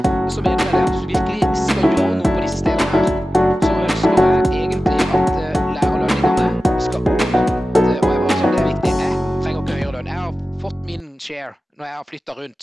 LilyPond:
<<
  \new Staff \with { instrumentName = "Grand piano" } { \time 4/4 \key fis \minor \tempo 4 = 109 << { r1 | r1 | r1 | r2 r8 b''8 gis''16 fis''16 e''8 |
r1 | } \\ { <fis a cis' fis'>8 r16 <fis a cis' fis'>16 r16 <fis a cis' fis'>8 r16 <fis a cis' fis'>16 r16 <fis a cis' fis'>8 r16 <fis a cis' e'>8 r16 | <fis a d' e'>8 r16 <fis a d' e'>16 r16 <fis a d' e'>8 r16 <fis a d' fis'>16 r16 <fis a d' e'>8 r16 <fis a d' e'>16 <fis a cis' fis'>8~ | <fis a cis' fis'>8 r16 <fis a cis' fis'>16 r16 <fis a cis' fis'>8 r16 <fis a cis' fis'>16 r16 <fis a cis' fis'>8 r16 <fis a cis' fis'>8 r16 | <fis b dis' fis'>8 r16 <fis b dis' gis'>16 r16 <fis b dis' fis'>8 r16 <fis b dis' a'>16 r16 <fis b dis' gis'>8 r16 <fis b dis' fis'>8 r16 |
<fis a cis' fis'>1 | } >> }
  \new Staff \with { instrumentName = "Fingered electric bass" } { \clef bass \time 4/4 \key fis \minor fis,,4 fis,,8 fis,,4 cis,4 fis,8 | fis,,4 fis,,8 fis,,4 a,,4 fis,,8 | fis,,4 fis,,8 fis,,4 cis,4 ais,,8 | b,,4 b,,8 b,,4 fis,4 g,,8 |
fis,,1 | }
  \new DrumStaff \with { instrumentName = "Drums" } \drummode { \time 4/4 <hh bd>8 hh16 bd16 <hc hh sn>8 <hh bd>8 <hh bd>8 <hh bd>8 <hc hh sn>8 hh8 | <hh bd>8 hh16 bd16 <hc hh sn>8 <hh bd>8 hh8 <hh bd>8 <hc hh sn>8 hh8 | <hh bd>8 hh16 bd16 <hc hh sn>8 <hh bd>8 <hh bd>8 <hh bd>8 <hc hh sn>8 hh8 | <hh bd>8 hh16 bd16 <hc hh sn>8 <hh bd>8 hh8 <hh bd>8 <hc hh sn>8 hh8 |
<cymc bd>4 r8 sn16 bd16 r4 r4 | }
>>